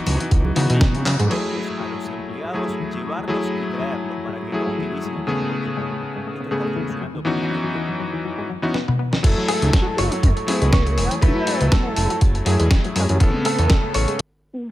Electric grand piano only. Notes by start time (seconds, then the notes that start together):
Already playing: E3 B3 D#4 F#4
0.55 E3 B3 D#4 F#4
1.30 F#3 A3 E4 G#4
2.53 F#3 A3 E4 G#4
3.28 F#3 A3 E4 G#4
4.52 F#3 A3 E4 G#4
5.27 C#3 A3 B3 G#4
6.51 C#3 A3 B3 G#4
7.25 E3 B3 C#4 D#4 F#4
8.62 E3 B3 C#4 D#4 F#4
9.23 F#3 A3 E4 A4
10.46 F#3 A3 E4 G#4
11.21 F#3 A3 E4 A4
12.45 F#3 A3 E4 G#4
13.20 C#3 A3 B3 A4